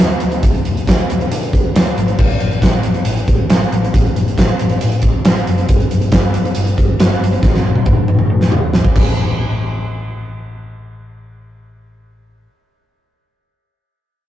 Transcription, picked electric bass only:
0, 0, Header, 1, 2, 480
1, 0, Start_track
1, 0, Tempo, 436364
1, 475, Time_signature, 4, 2, 24, 8
1, 15711, End_track
2, 0, Start_track
2, 0, Title_t, "Picked electric bass"
2, 0, Program_c, 0, 34
2, 15, Note_on_c, 0, 38, 97
2, 172, Note_off_c, 0, 38, 0
2, 259, Note_on_c, 0, 38, 93
2, 415, Note_off_c, 0, 38, 0
2, 481, Note_on_c, 0, 38, 101
2, 643, Note_off_c, 0, 38, 0
2, 728, Note_on_c, 0, 38, 83
2, 888, Note_off_c, 0, 38, 0
2, 962, Note_on_c, 0, 38, 86
2, 1124, Note_off_c, 0, 38, 0
2, 1219, Note_on_c, 0, 38, 90
2, 1376, Note_off_c, 0, 38, 0
2, 1453, Note_on_c, 0, 50, 102
2, 1776, Note_off_c, 0, 50, 0
2, 1921, Note_on_c, 0, 38, 93
2, 2084, Note_off_c, 0, 38, 0
2, 2163, Note_on_c, 0, 32, 86
2, 2326, Note_off_c, 0, 32, 0
2, 2409, Note_on_c, 0, 33, 95
2, 2571, Note_off_c, 0, 33, 0
2, 2650, Note_on_c, 0, 33, 86
2, 2811, Note_off_c, 0, 33, 0
2, 2877, Note_on_c, 0, 33, 88
2, 3206, Note_off_c, 0, 33, 0
2, 3361, Note_on_c, 0, 33, 99
2, 3526, Note_off_c, 0, 33, 0
2, 3605, Note_on_c, 0, 33, 88
2, 3769, Note_off_c, 0, 33, 0
2, 3841, Note_on_c, 0, 33, 97
2, 4006, Note_off_c, 0, 33, 0
2, 4090, Note_on_c, 0, 33, 86
2, 4252, Note_off_c, 0, 33, 0
2, 4343, Note_on_c, 0, 33, 94
2, 4501, Note_off_c, 0, 33, 0
2, 4575, Note_on_c, 0, 33, 83
2, 4735, Note_off_c, 0, 33, 0
2, 4811, Note_on_c, 0, 33, 90
2, 4973, Note_off_c, 0, 33, 0
2, 5072, Note_on_c, 0, 33, 91
2, 5227, Note_off_c, 0, 33, 0
2, 5317, Note_on_c, 0, 45, 100
2, 5634, Note_off_c, 0, 45, 0
2, 5791, Note_on_c, 0, 33, 91
2, 5947, Note_off_c, 0, 33, 0
2, 6028, Note_on_c, 0, 30, 84
2, 6185, Note_off_c, 0, 30, 0
2, 6254, Note_on_c, 0, 31, 103
2, 6416, Note_off_c, 0, 31, 0
2, 6533, Note_on_c, 0, 31, 84
2, 6681, Note_off_c, 0, 31, 0
2, 6736, Note_on_c, 0, 31, 88
2, 7060, Note_off_c, 0, 31, 0
2, 7225, Note_on_c, 0, 31, 101
2, 7382, Note_off_c, 0, 31, 0
2, 7453, Note_on_c, 0, 31, 88
2, 7615, Note_off_c, 0, 31, 0
2, 7689, Note_on_c, 0, 31, 100
2, 7852, Note_off_c, 0, 31, 0
2, 7918, Note_on_c, 0, 31, 89
2, 8085, Note_off_c, 0, 31, 0
2, 8174, Note_on_c, 0, 33, 93
2, 8335, Note_off_c, 0, 33, 0
2, 8400, Note_on_c, 0, 33, 83
2, 8566, Note_off_c, 0, 33, 0
2, 8649, Note_on_c, 0, 33, 85
2, 8812, Note_off_c, 0, 33, 0
2, 8897, Note_on_c, 0, 33, 98
2, 9057, Note_off_c, 0, 33, 0
2, 9128, Note_on_c, 0, 45, 105
2, 9454, Note_off_c, 0, 45, 0
2, 9625, Note_on_c, 0, 33, 94
2, 9782, Note_off_c, 0, 33, 0
2, 9857, Note_on_c, 0, 33, 95
2, 13713, Note_off_c, 0, 33, 0
2, 15711, End_track
0, 0, End_of_file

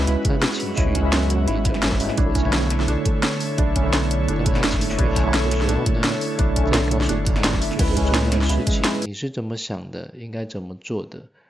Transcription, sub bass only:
0, 0, Header, 1, 2, 480
1, 0, Start_track
1, 0, Tempo, 350877
1, 1060, Time_signature, 4, 2, 24, 8
1, 12393, End_track
2, 0, Start_track
2, 0, Title_t, "Sub bass"
2, 0, Program_c, 0, 38
2, 101, Note_on_c, 0, 37, 103
2, 214, Note_off_c, 0, 37, 0
2, 1059, Note_on_c, 0, 37, 99
2, 2001, Note_off_c, 0, 37, 0
2, 2017, Note_on_c, 0, 32, 83
2, 2731, Note_off_c, 0, 32, 0
2, 2739, Note_on_c, 0, 32, 88
2, 2853, Note_off_c, 0, 32, 0
2, 2977, Note_on_c, 0, 35, 98
2, 3920, Note_off_c, 0, 35, 0
2, 3935, Note_on_c, 0, 35, 103
2, 4051, Note_off_c, 0, 35, 0
2, 4899, Note_on_c, 0, 35, 99
2, 5841, Note_off_c, 0, 35, 0
2, 5860, Note_on_c, 0, 30, 88
2, 6802, Note_off_c, 0, 30, 0
2, 6820, Note_on_c, 0, 35, 96
2, 7762, Note_off_c, 0, 35, 0
2, 7776, Note_on_c, 0, 35, 105
2, 7892, Note_off_c, 0, 35, 0
2, 8739, Note_on_c, 0, 35, 101
2, 9681, Note_off_c, 0, 35, 0
2, 9698, Note_on_c, 0, 30, 87
2, 10411, Note_off_c, 0, 30, 0
2, 10419, Note_on_c, 0, 30, 87
2, 10533, Note_off_c, 0, 30, 0
2, 10659, Note_on_c, 0, 37, 99
2, 11601, Note_off_c, 0, 37, 0
2, 11621, Note_on_c, 0, 37, 106
2, 11734, Note_off_c, 0, 37, 0
2, 12393, End_track
0, 0, End_of_file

